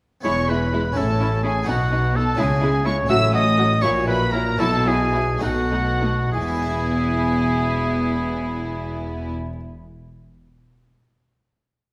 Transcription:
0.21 harpsichord B3 E4 G#4, oboe C#5
0.25 double bass section E1, cello section E2, harpsichord E2, viola section G#3, violin section E4 C#6
0.49 viola section G#3, violin section E4 B5, oboe B4
0.73 viola section G#3, violin section E4
0.92 double bass section A1, harpsichord C#4 E4 A4, viola section C#4, violin section E4
0.96 harpsichord A2, cello section A2, oboe A4, violin section A5
1.19 viola section C#4, violin section E4
1.43 viola section C#4, violin section E4 G#5, oboe G#4
1.62 harpsichord B3 D#4 F#4
1.67 double bass section B1, cello section B2, harpsichord B2, viola section B3, violin section D#4 F#5, oboe F#4
1.91 viola section B3, violin section D#4
2.14 viola section B3, violin section D#4 A5, oboe A4
2.34 cello section C#3, harpsichord G#3 C#4 E4, violin section E4
2.38 double bass section C#2, harpsichord C#3, viola section G#3, oboe G#4, violin section G#5
2.61 viola section G#3, violin section E4
2.84 viola section G#3, violin section E4 C#6, oboe C#5
3.06 double bass section A1, cello section A2, harpsichord A2 C#4 F#4, viola section F#3, violin section F#4 E6, oboe E5
3.32 viola section F#3, violin section F#4 D#6, oboe D#5
3.56 viola section F#3, violin section F#4
3.80 double bass section A#1, cello section A#2, harpsichord A#2 E4 F#4, viola section F#3, violin section E4 C#6, oboe C#5
4.06 viola section F#3, violin section E4 B5, oboe B4
4.32 viola section F#3, violin section E4 A#5, oboe A#4
4.57 double bass section B1, cello section B2, harpsichord B2 E4 F#4, viola section F#3, violin section E4 A5, oboe A4
4.86 viola section F#3, violin section E4 G#5, oboe G#4
5.13 viola section F#3, violin section E4
5.38 double bass section B1, harpsichord A3 D#4 F#4, violin section D#4
5.42 cello section B2, harpsichord B2, viola section A3, oboe F#4, violin section F#5
5.71 viola section A3, violin section D#4
6.00 viola section A3, violin section D#4
6.32 double bass section E1, cello section E2, harpsichord E3, viola section B3, violin section E4 G#5, oboe G#4
6.41 harpsichord B3
6.48 harpsichord E4
6.55 harpsichord G#4
6.62 harpsichord E5

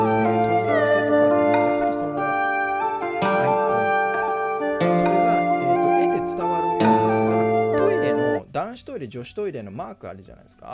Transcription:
Already playing: guzheng A2, hammered dulcimer D4 F4 A4
0.01 hammered dulcimer G4, dizi G5
0.17 hammered dulcimer G4
0.25 hammered dulcimer F4, dizi F5
0.65 hammered dulcimer D4, dizi D5
1.09 hammered dulcimer D4, dizi D5
1.31 hammered dulcimer F4, dizi F5
1.54 high woodblock
2.17 hammered dulcimer G4, dizi G5
2.80 hammered dulcimer A4, dizi A5
3.01 hammered dulcimer F4, dizi F5
3.22 guzheng G3, hammered dulcimer G4, dizi G5, high woodblock
3.47 dizi A5
3.64 hammered dulcimer A4
3.68 hammered dulcimer G4, dizi G5
4.14 hammered dulcimer G4, dizi G5, high woodblock, low woodblock
4.22 dizi A5
4.28 hammered dulcimer G4, dizi G5
4.60 hammered dulcimer D4, dizi D5
4.80 guzheng F3, hammered dulcimer F4
4.85 dizi F5
5.06 high woodblock
5.50 hammered dulcimer F4
5.60 hammered dulcimer F4
5.69 hammered dulcimer F4
5.75 hammered dulcimer F4, dizi G5
5.83 hammered dulcimer F4
5.91 hammered dulcimer F4
5.96 hammered dulcimer F4
6.40 hammered dulcimer A4, dizi A5
6.80 guzheng A2, hammered dulcimer A4
6.85 dizi A5, high woodblock
7.05 hammered dulcimer G4
7.09 dizi G5
7.27 hammered dulcimer F4, dizi F5
7.73 hammered dulcimer D4, dizi D5
7.79 dizi C5
7.87 dizi D5
8.14 hammered dulcimer D4, dizi D5
8.35 dizi F5

